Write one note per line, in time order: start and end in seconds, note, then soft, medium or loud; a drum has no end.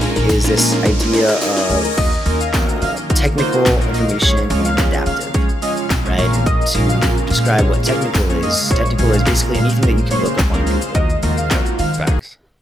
0.00 0.13 G#3 medium
0.00 0.13 A#3 medium
0.00 0.13 C#4 medium
0.00 1.94 C#4 medium
0.00 0.13 F4 loud
0.00 0.14 G#4 medium
0.00 1.94 A#4 medium
0.00 1.95 D#5 medium
0.00 1.94 G#5 medium
0.00 snare loud
0.00 open hi-hat medium
0.00 riser medium
0.00 shaker medium
0.16 0.91 A#1 medium
0.16 0.27 A#4 loud
0.16 snare loud
0.16 shaker medium
0.29 kick loud
0.29 snare loud
0.29 closed hi-hat medium
0.29 tambourine medium
0.29 shaker medium
0.44 0.52 G#3 medium
0.44 0.52 A#3 medium
0.44 0.52 C#4 medium
0.44 0.52 F4 loud
0.44 snare loud
0.44 shaker medium
0.57 1.21 G#3 medium
0.57 0.70 A#3 medium
0.57 1.21 A#3 medium
0.57 1.21 C#4 medium
0.57 1.21 F4 loud
0.57 snare loud
0.57 open hi-hat medium
0.57 shaker medium
0.72 0.83 C#4 medium
0.72 snare loud
0.72 shaker medium
0.85 0.98 G#4 medium
0.85 kick loud
0.85 snare loud
0.85 closed hi-hat medium
0.85 shaker medium
1.00 snare loud
1.00 shaker medium
1.13 1.26 C#5 medium
1.13 snare loud
1.13 open hi-hat medium
1.13 shaker medium
1.28 snare loud
1.28 shaker medium
1.41 snare loud
1.41 closed hi-hat medium
1.41 tambourine medium
1.41 shaker medium
1.56 1.67 C#4 medium
1.56 snare loud
1.56 shaker medium
1.70 1.88 D2 medium
1.70 1.82 G#4 medium
1.70 open hi-hat medium
1.70 shaker soft
1.84 1.95 A#4 loud
1.84 shaker medium
1.97 2.16 D#2 loud
1.97 4.20 D#3 medium
1.97 4.20 F#3 medium
1.97 2.11 A#3 medium
1.97 4.20 A#3 medium
1.97 2.12 D#4 medium
1.97 2.12 F4 medium
1.97 2.12 F#4 medium
1.97 2.12 A#4 medium
1.97 2.18 D#5 loud
1.97 10.91 F5 medium
1.97 kick loud
1.97 closed hi-hat medium
1.97 crash loud
1.97 shaker medium
2.13 shaker soft
2.25 2.63 D#2 loud
2.25 2.40 A#3 medium
2.25 2.40 D#4 medium
2.25 2.40 F4 medium
2.25 2.40 F#4 medium
2.25 2.40 A#4 medium
2.25 open hi-hat medium
2.25 shaker medium
2.41 2.61 F5 medium
2.41 shaker medium
2.53 2.85 A#3 medium
2.53 2.85 D#4 medium
2.53 2.85 F4 medium
2.53 2.85 F#4 medium
2.53 2.85 A#4 medium
2.53 kick loud
2.53 snare medium
2.53 clap loud
2.53 closed hi-hat medium
2.53 tambourine medium
2.53 shaker medium
2.69 shaker medium
2.82 3.38 D#3 medium
2.82 2.93 F5 medium
2.82 open hi-hat medium
2.82 shaker medium
2.97 shaker medium
3.09 3.23 A#3 medium
3.09 3.24 D#4 medium
3.09 3.24 F4 medium
3.09 3.24 F#4 medium
3.09 3.24 A#4 loud
3.09 kick loud
3.09 closed hi-hat medium
3.09 shaker medium
3.25 shaker medium
3.37 3.62 A#3 medium
3.37 3.62 D#4 medium
3.37 3.62 F4 medium
3.37 3.62 F#4 medium
3.37 3.62 C5 loud
3.37 open hi-hat medium
3.37 shaker medium
3.53 shaker medium
3.66 4.03 A#1 medium
3.66 kick loud
3.66 snare medium
3.66 clap loud
3.66 closed hi-hat medium
3.66 tambourine loud
3.66 shaker medium
3.81 4.04 A#3 medium
3.81 4.04 D#4 medium
3.81 4.04 F4 medium
3.81 4.04 F#4 medium
3.81 4.04 A#4 medium
3.81 shaker medium
3.94 4.05 D#5 medium
3.94 open hi-hat medium
3.94 shaker medium
4.09 shaker loud
4.22 4.41 C#2 loud
4.22 10.91 C#3 medium
4.22 6.16 F3 medium
4.22 4.36 G#3 medium
4.22 10.91 G#3 medium
4.22 4.36 C#4 medium
4.22 4.36 F4 medium
4.22 4.36 G#4 medium
4.22 4.42 C#5 loud
4.22 4.36 C#5 medium
4.22 kick loud
4.22 closed hi-hat medium
4.22 shaker medium
4.37 shaker soft
4.50 4.87 C#2 loud
4.50 4.64 G#3 medium
4.50 4.64 C#4 medium
4.50 4.64 F4 medium
4.50 4.64 G#4 medium
4.50 4.64 C#5 medium
4.50 open hi-hat medium
4.50 shaker medium
4.65 4.85 F5 medium
4.65 shaker medium
4.78 5.10 G#3 medium
4.78 5.10 C#4 medium
4.78 5.10 F4 medium
4.78 5.10 G#4 medium
4.78 5.10 C#5 medium
4.78 kick loud
4.78 snare medium
4.78 clap loud
4.78 closed hi-hat medium
4.78 tambourine medium
4.78 shaker medium
4.93 shaker medium
5.06 5.62 C#3 medium
5.06 5.17 F5 medium
5.06 open hi-hat medium
5.06 shaker medium
5.21 shaker medium
5.34 5.48 G#3 loud
5.34 5.48 C#4 medium
5.34 5.48 F4 medium
5.34 5.49 G#4 medium
5.34 5.49 C#5 loud
5.34 kick loud
5.34 closed hi-hat medium
5.34 shaker medium
5.49 shaker medium
5.62 5.86 G#3 medium
5.62 5.86 C#4 medium
5.62 5.86 F4 medium
5.62 5.86 G#4 medium
5.62 5.86 C#5 medium
5.62 5.73 D#5 medium
5.62 open hi-hat medium
5.62 shaker medium
5.77 shaker medium
5.90 6.09 B1 loud
5.90 kick loud
5.90 snare medium
5.90 clap loud
5.90 closed hi-hat medium
5.90 tambourine loud
5.90 shaker medium
6.05 6.18 G#3 medium
6.05 6.17 C#4 medium
6.05 6.17 F4 medium
6.05 6.17 G#4 medium
6.05 6.19 C#5 medium
6.05 shaker medium
6.18 6.56 A#1 loud
6.18 6.64 A#3 medium
6.18 8.41 A#3 medium
6.18 6.64 C#4 medium
6.18 6.64 F4 medium
6.18 6.64 G#4 medium
6.18 6.64 A#4 medium
6.18 6.29 C#5 medium
6.18 open hi-hat medium
6.18 shaker soft
6.33 shaker medium
6.46 6.67 D#5 loud
6.46 kick loud
6.46 closed hi-hat medium
6.46 shaker medium
6.61 shaker soft
6.74 7.12 A#1 loud
6.74 6.88 A#3 medium
6.74 6.88 C#4 medium
6.74 6.88 F4 medium
6.74 6.89 G#4 medium
6.74 6.89 A#4 medium
6.74 open hi-hat medium
6.74 shaker medium
6.89 7.10 F5 medium
6.89 shaker medium
7.02 7.34 A#3 medium
7.02 7.34 C#4 medium
7.02 7.34 F4 medium
7.02 7.34 G#4 medium
7.02 7.34 A#4 medium
7.02 kick loud
7.02 snare medium
7.02 clap loud
7.02 closed hi-hat medium
7.02 tambourine medium
7.02 shaker medium
7.18 shaker medium
7.30 7.86 A#2 medium
7.30 7.41 F5 medium
7.30 open hi-hat medium
7.30 shaker medium
7.45 shaker medium
7.58 7.72 A#3 medium
7.58 7.73 C#4 medium
7.58 7.73 F4 medium
7.58 7.73 G#4 medium
7.58 7.73 C#5 loud
7.58 kick loud
7.58 closed hi-hat medium
7.58 shaker medium
7.74 shaker medium
7.86 8.10 A#3 medium
7.86 8.10 C#4 medium
7.86 8.10 F4 medium
7.86 8.10 G#4 medium
7.86 8.11 A#4 loud
7.86 open hi-hat medium
7.86 shaker medium
8.01 shaker medium
8.15 8.52 F2 loud
8.15 kick loud
8.15 snare medium
8.15 clap loud
8.15 closed hi-hat medium
8.15 tambourine loud
8.15 shaker medium
8.29 8.53 A#3 medium
8.29 8.53 C#4 medium
8.29 8.53 F4 medium
8.29 8.53 G#4 medium
8.29 8.53 C#5 medium
8.29 shaker medium
8.42 10.92 C5 medium
8.42 8.54 D#5 medium
8.42 open hi-hat medium
8.42 shaker soft
8.57 shaker medium
8.70 8.89 A#1 loud
8.70 8.84 A#3 medium
8.70 8.85 C#4 medium
8.70 8.85 F4 medium
8.70 8.85 G#4 medium
8.70 8.85 C5 medium
8.70 8.91 C#5 loud
8.70 kick loud
8.70 closed hi-hat medium
8.70 shaker medium
8.86 shaker medium
8.99 9.36 A#1 loud
8.99 9.13 A#3 medium
8.99 9.13 C#4 medium
8.99 9.13 F4 medium
8.99 9.13 G#4 medium
8.99 9.13 C#5 medium
8.99 open hi-hat medium
8.99 shaker medium
9.13 9.34 F5 medium
9.13 shaker medium
9.27 9.58 A#3 medium
9.27 9.58 C#4 medium
9.27 9.58 F4 medium
9.27 9.58 G#4 medium
9.27 9.58 A#4 medium
9.27 kick loud
9.27 snare medium
9.27 clap loud
9.27 closed hi-hat medium
9.27 tambourine medium
9.27 shaker medium
9.42 shaker medium
9.55 10.11 A#2 medium
9.55 9.66 F5 medium
9.55 open hi-hat medium
9.55 shaker medium
9.69 shaker medium
9.83 9.97 A#3 medium
9.83 9.97 C#4 medium
9.83 9.97 F4 medium
9.83 9.97 G#4 medium
9.83 9.97 A#4 loud
9.83 kick loud
9.83 closed hi-hat medium
9.83 shaker medium
9.98 shaker medium
10.11 10.35 A#3 medium
10.11 10.35 C#4 medium
10.11 10.35 F4 medium
10.11 10.35 G#4 medium
10.11 10.35 C5 medium
10.11 10.22 C#5 medium
10.11 open hi-hat medium
10.11 shaker medium
10.25 shaker medium
10.39 10.76 C#2 medium
10.39 kick loud
10.39 snare medium
10.39 clap loud
10.39 closed hi-hat medium
10.39 tambourine loud
10.39 shaker medium
10.54 10.77 A#3 medium
10.54 10.77 C#4 medium
10.54 10.77 F4 medium
10.54 10.77 G#4 medium
10.54 10.77 A#4 loud
10.54 shaker medium
10.67 open hi-hat medium
10.67 shaker medium
10.82 shaker medium
10.95 11.14 D#2 loud
10.95 12.20 D#3 medium
10.95 12.20 F#3 medium
10.95 11.09 A#3 medium
10.95 12.20 A#3 medium
10.95 11.09 D#4 medium
10.95 11.09 F4 medium
10.95 11.09 F#4 medium
10.95 11.09 A#4 medium
10.95 11.15 D#5 loud
10.95 12.20 F5 medium
10.95 kick loud
10.95 closed hi-hat medium
10.95 shaker medium
11.10 shaker soft
11.23 11.60 D#2 loud
11.23 11.37 A#3 medium
11.23 11.37 D#4 medium
11.23 11.37 F4 medium
11.23 11.37 F#4 medium
11.23 11.37 A#4 medium
11.23 open hi-hat medium
11.23 shaker medium
11.38 11.58 F5 medium
11.38 shaker medium
11.51 11.82 A#3 medium
11.51 11.83 D#4 medium
11.51 11.83 F4 medium
11.51 11.83 F#4 medium
11.51 11.83 A#4 medium
11.51 kick loud
11.51 snare medium
11.51 clap loud
11.51 closed hi-hat medium
11.51 tambourine medium
11.51 shaker medium
11.66 shaker medium
11.79 12.20 D#3 medium
11.79 11.90 F5 medium
11.79 open hi-hat medium
11.79 shaker medium
11.94 shaker medium
12.07 12.20 A#3 loud
12.07 12.20 D#4 medium
12.07 12.20 F4 medium
12.07 12.20 F#4 medium
12.07 12.20 G#4 loud
12.07 kick loud
12.07 closed hi-hat medium
12.07 shaker medium